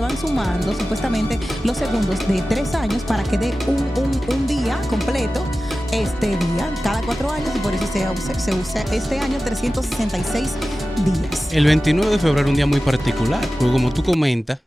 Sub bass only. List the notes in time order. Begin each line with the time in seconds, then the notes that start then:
0.10 E1
0.44 E1
0.97 E1
2.20 E1
2.38 E1
3.08 B1
3.25 B1
3.78 B1
5.01 B1
5.18 B1
5.53 F#1
5.71 B1
6.06 D1
6.59 D1
7.81 D1
7.99 D1
8.43 E1
8.87 E1
9.39 E1
10.62 E1
10.80 E1
11.50 B1
11.67 E1
12.20 E1
13.43 E1
13.60 E1